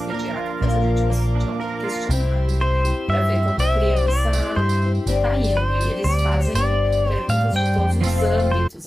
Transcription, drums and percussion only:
2.11 tambourine loud
2.49 tambourine medium
2.85 tambourine medium
3.35 tambourine soft
3.48 tambourine soft
3.59 tambourine medium
3.96 tambourine medium
4.33 tambourine loud
4.69 tambourine medium
4.82 tambourine soft
4.95 tambourine soft
5.07 tambourine loud
5.44 tambourine medium
5.81 tambourine loud
6.19 tambourine medium
6.31 tambourine soft
6.45 tambourine soft
6.55 tambourine loud
6.92 tambourine medium
7.29 tambourine medium
7.65 tambourine medium
7.91 tambourine soft
8.03 tambourine loud
8.40 tambourine medium

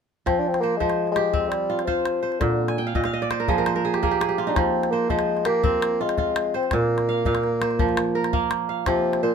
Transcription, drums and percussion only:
0.27 calabash thump soft
0.27 calabash click soft
0.54 calabash click soft
0.81 calabash thump medium
0.90 calabash click soft
1.07 calabash click soft
1.16 calabash click medium
1.34 calabash thump medium
1.52 calabash click medium
1.79 calabash click soft
1.88 calabash thump soft
1.88 calabash click soft
2.05 calabash click medium
2.23 calabash click soft
2.32 calabash click soft
2.41 calabash thump medium
2.41 calabash click medium
2.68 calabash click soft
2.95 calabash thump medium
3.04 calabash click soft
3.22 calabash click soft
3.31 calabash click medium
3.48 calabash thump medium
3.66 calabash click medium
3.94 calabash click soft
4.03 calabash thump medium
4.03 calabash click soft
4.21 calabash click medium
4.40 calabash click soft
4.49 calabash click soft
4.56 calabash thump medium
4.56 calabash click medium
4.83 calabash click soft
5.10 calabash thump medium
5.19 calabash click medium
5.37 calabash click soft
5.45 calabash click medium
5.64 calabash thump medium
5.82 calabash click medium
6.09 calabash click soft
6.18 calabash thump medium
6.18 calabash click soft
6.36 calabash click medium
6.54 calabash click soft
6.63 calabash click soft
6.71 calabash thump medium
6.71 calabash click medium
6.98 calabash click soft
7.25 calabash thump medium
7.35 calabash click medium
7.44 calabash click soft
7.62 calabash click medium
7.71 calabash click soft
7.79 calabash thump medium
7.79 calabash click soft
7.89 calabash click soft
7.97 calabash click medium
8.24 calabash click medium
8.33 calabash thump medium
8.51 calabash click medium
8.86 calabash thump medium
8.86 calabash click medium
9.13 calabash click soft

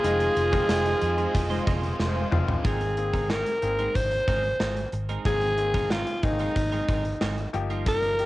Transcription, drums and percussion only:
0.04 closed hi-hat loud
0.20 closed hi-hat medium
0.36 closed hi-hat medium
0.53 kick medium
0.53 closed hi-hat medium
0.69 snare loud
0.69 tambourine medium
0.85 closed hi-hat medium
1.01 closed hi-hat medium
1.18 closed hi-hat medium
1.35 kick medium
1.35 closed hi-hat medium
1.51 closed hi-hat soft
1.67 kick loud
1.67 closed hi-hat medium
1.83 closed hi-hat soft
1.99 snare medium
2.32 mid tom loud
2.48 floor tom medium
2.65 kick loud
2.65 closed hi-hat medium
2.81 closed hi-hat soft
2.97 closed hi-hat medium
3.13 kick medium
3.13 closed hi-hat soft
3.30 snare loud
3.46 closed hi-hat medium
3.62 closed hi-hat medium
3.79 closed hi-hat soft
3.95 kick medium
3.95 closed hi-hat medium
4.11 closed hi-hat soft
4.28 kick medium
4.28 closed hi-hat medium
4.44 closed hi-hat soft
4.60 snare loud
4.77 closed hi-hat soft
4.92 closed hi-hat medium
5.09 closed hi-hat soft
5.25 kick loud
5.25 closed hi-hat medium
5.41 closed hi-hat soft
5.58 closed hi-hat medium
5.74 kick medium
5.74 closed hi-hat soft
5.91 snare loud
6.07 closed hi-hat medium
6.23 kick medium
6.23 closed hi-hat medium
6.39 closed hi-hat soft
6.56 kick medium
6.56 closed hi-hat medium
6.72 closed hi-hat soft
6.89 kick loud
6.89 closed hi-hat medium
7.05 closed hi-hat soft
7.21 snare loud
7.38 closed hi-hat soft
7.54 closed hi-hat medium
7.70 closed hi-hat soft
7.87 kick loud
7.87 closed hi-hat medium
8.03 closed hi-hat soft
8.19 closed hi-hat medium

